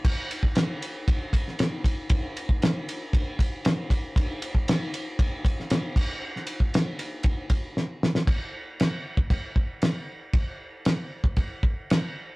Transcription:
\new DrumStaff \with { instrumentName = "Drums" } \drummode { \time 4/4 \tempo 4 = 116 <cymc bd>8 cymr16 bd16 <cymr sn>8 cymr8 <bd cymr>8 <bd cymr>16 sn16 <cymr sn>8 <bd cymr>8 | <bd cymr>8 cymr16 bd16 <cymr sn>8 cymr8 <bd cymr>8 <bd cymr>8 <cymr sn>8 <bd cymr>8 | <bd cymr>8 cymr16 bd16 <cymr sn>8 cymr8 <bd cymr>8 <bd cymr>16 sn16 <cymr sn>8 <cymc bd>8 | r16 sn16 cymr16 bd16 <cymr sn>8 cymr8 <bd cymr>8 <bd cymr>8 sn8 sn16 sn16 |
<cymc bd>4 <cymc sn>8. bd16 <cymc bd>8 bd8 <cymc sn>4 | <cymc bd>4 <cymc sn>8. bd16 <cymc bd>8 bd8 <cymc sn>4 | }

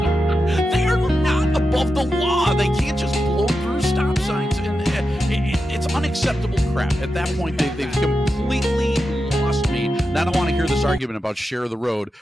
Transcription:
<<
  \new Staff \with { instrumentName = "Clean electric guitar" } { \time 4/4 \key des \major \tempo 4 = 88 aes'8. ges'8. ees'4. f'8 aes'8~ | aes'8 aes'8 f'8 ges'8 aes'4. r8 | r2. ges'8 aes'8~ | aes'8 bes'4 aes'8 f'4 f'8 aes'16 ges'16 | }
  \new Staff \with { instrumentName = "Reed electric piano" } { \time 4/4 \key des \major <ges ees' bes' f''>1 | <aes des' c'' f''>1 | <ges ees' bes' f''>1 | <aes des' f' c''>1 | }
  \new Staff \with { instrumentName = "Nylon-string guitar" } { \time 4/4 \key des \major <ees ges bes f'>8 <ges bes f'>8 <ees ges bes>8 <ges bes f'>8 <ees ges bes f'>8 <ges bes f'>8 <ees ges bes f'>8 <ges bes f'>8 | <des aes c' f'>8 <aes c' f'>8 <des aes c' f'>8 <aes c'>8 <des aes c' f'>8 <aes c' f'>8 <des aes c' f'>8 <aes c' f'>8 | <ees ges bes f'>8 <ges bes f'>8 <ees ges bes f'>8 <ges bes f'>8 <ees ges bes f'>8 <ges bes f'>8 <ees ges bes>8 <ges bes f'>8 | <des aes c' f'>8 <aes c' f'>8 <des aes c' f'>8 <aes c' f'>8 <des aes c' f'>8 <aes c' f'>8 <des aes c' f'>8 <aes c' f'>8 | }
  \new Staff \with { instrumentName = "Picked electric bass" } { \clef bass \time 4/4 \key des \major ees,4 bes,,8 des,2 c,8 | des,4. des,8 des8 f,8 des,8 c,8 | ees,4 bes,,8 des,2 c,8 | des,4. des,8 des8 f,8 des,8 c,8 | }
  \new DrumStaff \with { instrumentName = "Drums" } \drummode { \time 4/4 r4 r4 r4 r4 | <hh bd>8 hh8 <hh sn>8 hh8 <hh bd>8 <hh bd>8 <hh sn>8 hh8 | <hh bd>8 hh8 <hh sn>8 <hh bd>8 <hh bd>8 hh8 <hh sn>8 hh8 | <hh bd>8 hh8 <hh sn>8 hh8 <hh bd>8 <hh bd>8 <hh sn>8 hh8 | }
>>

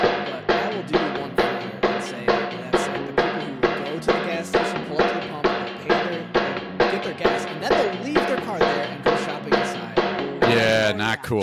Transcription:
<<
  \new Staff \with { instrumentName = "Fingered electric bass" } { \clef bass \time 4/4 \key gis \dorian \tempo 4 = 133 gis,,8 r16 gis,,8. b,,8. r16 gis,,16 ais,,16 b,,16 r16 b,,16 bis,,16 | cis,8 r16 cis,8. ais,,8 gis,,8 cis8 cis,8 d,8 | dis,8 r16 dis,8. fis,8. r16 dis,16 eis,16 fis,16 r16 e,,16 eis,,16 | fis,,8 r16 fis,,8. ais,,8 gis,,8 r16 fis,16 r16 fis,,16 fis,,16 g,,16 |
gis,,8 r16 gis,,8. b,,8. r16 gis,,16 ais,,8. b,,8 | cis,8 r16 cis,8. ais,,8 gis,,8 cis8 cis,8 d,8 | }
  \new DrumStaff \with { instrumentName = "Drums" } \drummode { \time 4/4 <hh bd sn>8 hh8 <hh sn>8 hh8 <hh bd sn>8 <hh bd>8 <hh sn>8 hh8 | <hh bd sn>8 hh8 <hh sn>8 hh8 <hh bd sn>8 <hh bd>8 <hh sn>8 hh8 | <hh bd sn>8 hh8 <hh sn>8 hh8 <hh bd sn>8 <hh bd>8 <hh sn>8 hh8 | <hh bd sn>8 hh8 <hh sn>8 hh8 <hh bd sn>8 <hh bd>8 <hh sn>8 hh8 |
<hh bd sn>8 hh8 <hh sn>8 hh8 <hh bd sn>8 <hh bd>8 <hh sn>16 sn16 hh8 | <hh bd sn>8 hh8 <hh sn>8 hh8 <hh bd sn>8 <hh bd>8 <hh sn>16 sn16 hh8 | }
>>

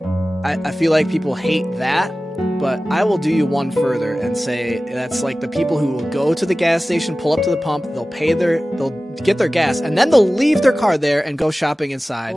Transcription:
\new Staff \with { instrumentName = "Nylon-string guitar" } { \time 4/4 \key fis \minor \tempo 4 = 66 << { cis''4. b'8 a'8 fis'8 a'4 | b'4. e''8 d''2 | cis''4 b'4. r4 d''8 | } \\ { fis,8 <fis a>8 <fis a>8 <fis a>8 cis8 <fis a>8 <fis a>8 <fis a>8 | d8 <a b>8 <a b>8 <a b>8 d8 <a b>8 <a b>8 <a b>8 | e8 <gis b>8 <gis b>8 <gis b>8 b,8 <gis b>8 <gis b>8 <gis b>8 | } >> }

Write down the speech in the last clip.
I, I feel like people hate that but I will do you one further and say that's like the people who will go to the gas station, pull up to the pump, they'll pay their, they'll get their gas, and then they'll leave their car there and go shopping inside.